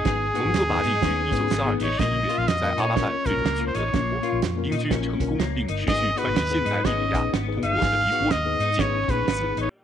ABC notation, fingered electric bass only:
X:1
M:4/4
L:1/16
Q:"Swing" 1/4=124
K:G#dor
V:1 name="Fingered electric bass" clef=bass
G,,,2 z G,,, D,,2 G,,2 D,,2 G,,2 G,,,2 =A,,,2 | A,,,2 z A,,, E,,2 A,,3 z A,,, B,,, C,,2 =A,,,2 | A,,,2 z A,,, E,,2 A,,2 A,,,2 B,,,2 C,,2 =G,,,2 | G,,,2 z G,,, D,,2 G,,2 G,,,2 A,,,2 G,,,2 =G,,,2 |
G,,,2 z G,,, D,,2 G,,2 G,,,2 A,,,2 G,,,2 =A,,,2 |]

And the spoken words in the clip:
蒙哥马利于一九四二年十一月在阿拉曼最终取得突破，英军成功并持续穿越现代利比亚，通过德黎波里进入突尼斯。